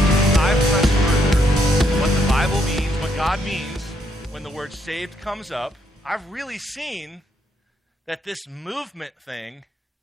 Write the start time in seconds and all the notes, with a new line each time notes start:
Already playing: G2 D3 D5
0.10 G1 D3 G3, closed hi-hat
0.23 closed hi-hat
0.34 G1 G2 D3 G3 B4, kick, closed hi-hat
0.61 closed hi-hat
0.83 G1 G2 D3 G3, kick, snare, closed hi-hat
1.08 G1, closed hi-hat
1.31 G1 G2 D3 G3 B4, kick, closed hi-hat
1.56 G1, closed hi-hat
1.68 closed hi-hat
1.80 E2 G2 D3 G3, kick, snare, closed hi-hat
1.93 snare, closed hi-hat
2.04 G1 D3 G3, closed hi-hat
2.17 closed hi-hat
2.29 D2 G2 D3 G3 B4, kick, closed hi-hat
2.42 closed hi-hat
2.54 G1, closed hi-hat
2.66 closed hi-hat
2.78 G1 G2 D3 G3, kick, snare, closed hi-hat
3.02 G1, closed hi-hat
3.26 A1 A2 E3 A3, kick, crash
3.51 D2, closed hi-hat
3.64 closed hi-hat
3.75 A1 A2 E3 A3, kick, snare, closed hi-hat
3.88 closed hi-hat
3.99 A1 E3 A3, closed hi-hat
4.12 closed hi-hat
4.23 A1 A2 E3 A3 C5, kick, closed hi-hat
4.49 closed hi-hat
4.72 A1 A2 E3 A3, kick, snare, closed hi-hat
4.98 A1, closed hi-hat
5.21 A1 A2 E3 A3, kick, closed hi-hat
5.46 A1, closed hi-hat
5.59 closed hi-hat
5.69 G2 A2 E3 A3, kick, snare, closed hi-hat
5.85 snare, closed hi-hat
5.93 A1 E3 A3, closed hi-hat
6.08 closed hi-hat
6.18 E1 A2 E3 A3, kick, closed hi-hat
6.33 closed hi-hat
6.45 A1, closed hi-hat
6.56 closed hi-hat
6.67 A1 A2 E3 A3, kick, snare, closed hi-hat
6.93 A1, closed hi-hat